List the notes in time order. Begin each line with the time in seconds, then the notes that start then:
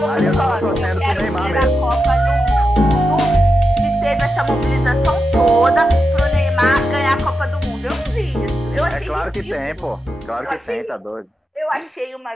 Already playing: G#2 A#4
0.19 D#3 G#3 C#4 F#4, ride
0.33 F#2, ride
0.61 F3 A#3 D#4 G#4
0.75 F2, hi-hat pedal, ride
1.05 ride
1.18 D#2 F3 A#3 D#4 G#4, ride
1.49 C5
1.61 C#2 D#5, hi-hat pedal, ride
1.90 F5, snare
2.04 C2, ride
2.36 F#5
2.47 A#1 G#5, hi-hat pedal, ride
2.76 D#3 G#3 C#4 F#4, ride
2.91 G#1, ride
2.95 F#5
3.18 snare, ride
3.23 F5
3.33 F#1, hi-hat pedal
3.62 ride
3.66 F5
3.77 G#1, ride
4.19 A#1, hi-hat pedal, ride
4.47 F3 A#3 D#4 G#4, ride
4.62 C2, ride
4.92 C#5
5.05 D#2, hi-hat pedal, ride
5.33 F3 A#3 D#4 G#4 F5, kick, ride
5.47 F2, ride
5.76 muted upright bass stroke
5.90 D#2 C#5, hi-hat pedal, ride
6.18 D#5, kick, ride
6.33 F2
6.62 F3 A#3 D#4 G#4
6.76 F#2, hi-hat pedal, ride
7.19 F2, ride
7.62 C#2, hi-hat pedal, ride
7.90 snare, ride
8.05 C2, ride
8.35 F3 A#3 D#4 G#4
8.48 B1, hi-hat pedal, ride
8.77 snare
8.90 A#1, ride
9.34 G#1, hi-hat pedal, ride
9.78 C2, ride
10.07 F3 A#3 D#4 G#4, kick
10.21 C#2, hi-hat pedal, ride
10.50 ride
10.65 D#2, ride
11.08 F2, snare, hi-hat pedal, ride
11.36 kick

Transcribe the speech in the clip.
vão Ali eu tava torcendo pro quero Neymar ver na mesmo. Copa do Mundo. Se teve essa mobilização toda pro Neymar ganhar a Copa do Mundo. Eu não vi isso. Eu É achei claro que ridículo. tem, pô. Claro Eu que achei tem, tá doido. Eu achei uma